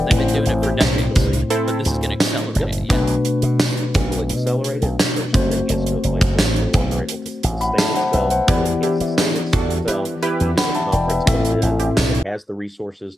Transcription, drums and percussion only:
0.11 kick, closed hi-hat
0.28 closed hi-hat
0.46 closed hi-hat
0.63 closed hi-hat
0.81 snare, tambourine
0.98 closed hi-hat
1.15 kick, closed hi-hat
1.33 closed hi-hat
1.50 closed hi-hat
1.68 closed hi-hat
1.85 closed hi-hat
2.03 closed hi-hat
2.20 snare, tambourine
2.37 closed hi-hat
2.55 closed hi-hat
2.72 closed hi-hat
2.90 kick, closed hi-hat
3.07 closed hi-hat
3.25 closed hi-hat
3.42 closed hi-hat
3.60 snare, tambourine
3.77 closed hi-hat
3.94 kick, closed hi-hat
4.12 closed hi-hat
4.29 closed hi-hat
4.47 closed hi-hat
4.64 closed hi-hat
4.82 closed hi-hat
4.99 snare, tambourine
5.16 closed hi-hat
5.34 kick, closed hi-hat
5.51 closed hi-hat
5.69 closed hi-hat
5.86 closed hi-hat
6.04 closed hi-hat
6.21 kick, closed hi-hat
6.39 snare, tambourine
6.56 closed hi-hat
6.73 kick, closed hi-hat
6.91 closed hi-hat
7.09 closed hi-hat
7.26 closed hi-hat
7.43 closed hi-hat
7.61 closed hi-hat
7.78 snare, tambourine
7.95 closed hi-hat
8.13 closed hi-hat
8.30 closed hi-hat
8.48 kick, closed hi-hat
8.65 closed hi-hat
8.83 closed hi-hat
9.00 closed hi-hat
9.18 snare, tambourine
9.36 closed hi-hat
9.53 kick, closed hi-hat
9.70 closed hi-hat
9.88 closed hi-hat
10.05 closed hi-hat
10.23 closed hi-hat
10.40 closed hi-hat
10.58 snare, tambourine
10.75 closed hi-hat
10.92 closed hi-hat
11.10 closed hi-hat
11.27 kick, closed hi-hat
11.45 closed hi-hat
11.62 closed hi-hat
11.80 closed hi-hat
11.97 snare, tambourine
12.15 closed hi-hat

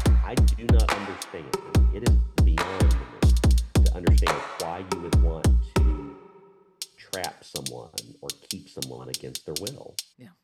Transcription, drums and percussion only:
0.00 closed hi-hat
0.06 kick, closed hi-hat
0.37 kick, closed hi-hat
0.48 closed hi-hat
0.69 kick
0.80 closed hi-hat
0.90 clap, closed hi-hat
1.22 closed hi-hat
1.54 cross-stick, closed hi-hat
1.75 kick, closed hi-hat
2.06 kick, closed hi-hat
2.38 kick, closed hi-hat
2.59 clap, closed hi-hat
2.80 kick, closed hi-hat
2.91 closed hi-hat
3.23 kick, closed hi-hat, open hi-hat
3.30 closed hi-hat
3.37 closed hi-hat
3.44 kick, closed hi-hat
3.51 closed hi-hat
3.58 closed hi-hat
3.75 kick, closed hi-hat
3.86 closed hi-hat
4.07 kick
4.18 closed hi-hat
4.28 clap, closed hi-hat
4.60 closed hi-hat
4.92 cross-stick, closed hi-hat
5.13 kick, closed hi-hat
5.44 kick, closed hi-hat
5.76 kick, cross-stick, closed hi-hat
6.82 closed hi-hat
7.13 closed hi-hat
7.24 closed hi-hat
7.56 closed hi-hat
7.66 closed hi-hat
7.98 closed hi-hat
8.30 closed hi-hat
8.51 closed hi-hat
8.82 closed hi-hat
9.14 closed hi-hat
9.35 closed hi-hat
9.56 closed hi-hat
9.67 closed hi-hat
9.99 closed hi-hat

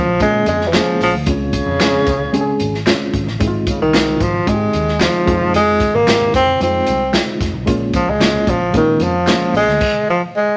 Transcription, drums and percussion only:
0.20 kick, closed hi-hat, tambourine
0.33 muted conga
0.46 closed hi-hat, tambourine, high conga
0.61 snare
0.73 snare, clap, closed hi-hat, tambourine, muted conga, high conga
0.86 muted conga
1.00 snare, open hi-hat, tambourine
1.26 kick, closed hi-hat, muted conga, low conga
1.52 kick, closed hi-hat, tambourine, high conga
1.79 snare, clap, closed hi-hat, tambourine, muted conga
1.93 high conga
2.06 kick, closed hi-hat, tambourine, low conga
2.34 closed hi-hat, tambourine
2.60 closed hi-hat, tambourine, high conga
2.74 snare
2.86 snare, clap, closed hi-hat, tambourine, high conga
3.00 muted conga
3.14 kick, closed hi-hat
3.27 snare
3.40 kick, closed hi-hat, tambourine, low conga
3.54 muted conga
3.66 kick, closed hi-hat, tambourine, high conga
3.94 snare, clap, closed hi-hat, tambourine, muted conga
4.07 high conga
4.20 kick, closed hi-hat, tambourine, low conga
4.47 kick, closed hi-hat, tambourine
4.61 muted conga
4.73 closed hi-hat, tambourine, high conga
4.88 snare
5.01 snare, clap, closed hi-hat, tambourine, muted conga, high conga
5.27 kick, closed hi-hat
5.54 closed hi-hat, low conga
5.80 kick, closed hi-hat, tambourine, high conga
6.08 snare, clap, closed hi-hat, tambourine
6.20 muted conga, high conga
6.33 kick, closed hi-hat, tambourine, low conga
6.61 closed hi-hat, tambourine, muted conga
6.74 muted conga
6.87 closed hi-hat, tambourine, high conga
7.14 snare, clap, closed hi-hat, tambourine, high conga
7.41 kick, snare, closed hi-hat, tambourine
7.67 kick, closed hi-hat, low conga
7.80 muted conga
7.93 kick, closed hi-hat, tambourine, high conga
8.20 snare, clap, closed hi-hat, tambourine, muted conga
8.33 muted conga, high conga
8.47 kick, closed hi-hat, tambourine, low conga
8.74 kick, closed hi-hat, tambourine
9.00 closed hi-hat, tambourine, high conga
9.27 snare, clap, closed hi-hat, tambourine, muted conga, high conga
9.41 muted conga
9.54 open hi-hat, tambourine
9.68 snare
9.81 kick, crash

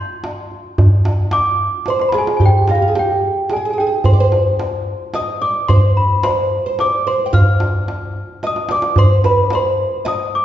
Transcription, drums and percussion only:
0.24 darbuka tek
0.52 darbuka ka
0.78 darbuka dum
1.05 darbuka tek
1.31 darbuka tek
1.86 darbuka tek
1.99 darbuka ka
2.12 darbuka tek
2.27 darbuka ka
2.40 darbuka dum
2.68 darbuka tek
2.95 darbuka tek
3.50 darbuka tek
4.04 darbuka dum
4.32 darbuka tek
4.59 darbuka tek
5.14 darbuka tek
5.69 darbuka dum
6.23 darbuka tek
6.79 darbuka tek
7.33 darbuka dum
7.47 darbuka ka
7.60 darbuka tek
7.88 darbuka tek
8.16 darbuka ka
8.43 darbuka tek
8.56 darbuka ka
8.69 darbuka tek
8.82 darbuka ka
8.96 darbuka dum
9.24 darbuka tek
9.50 darbuka tek
10.06 darbuka tek

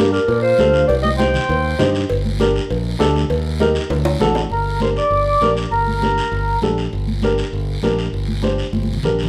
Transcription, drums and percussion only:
0.14 short guiro
0.28 cowbell, long guiro
0.59 high conga, short guiro
0.73 short guiro
0.89 cowbell, long guiro
1.05 high conga
1.19 high conga, short guiro
1.34 low conga, short guiro
1.50 cowbell, long guiro
1.79 high conga, low conga, short guiro
1.95 short guiro
2.10 cowbell, long guiro
2.25 high conga
2.40 high conga, short guiro
2.56 short guiro
2.71 cowbell, long guiro
3.00 high conga, low timbale, short guiro
3.16 short guiro
3.30 cowbell, long guiro
3.60 high conga, short guiro
3.75 short guiro
3.90 cowbell, high timbale, long guiro
4.05 high timbale
4.20 high conga, low conga, short guiro
4.35 low timbale, short guiro
4.50 long guiro
4.80 high conga, short guiro
4.96 short guiro
5.11 long guiro
5.42 high conga, short guiro
5.57 short guiro
5.72 long guiro
5.87 high conga
6.02 high conga, short guiro
6.18 short guiro
6.33 long guiro
6.62 high conga, short guiro
6.78 short guiro
6.93 long guiro
7.08 high conga
7.22 high conga, short guiro
7.38 short guiro
7.54 long guiro
7.83 high conga, short guiro
7.98 short guiro
8.14 long guiro
8.28 high conga
8.43 high conga, short guiro
8.58 short guiro
8.73 high conga, long guiro
8.83 high conga
8.93 low conga
9.03 low conga, short guiro
9.19 short guiro
9.23 low conga

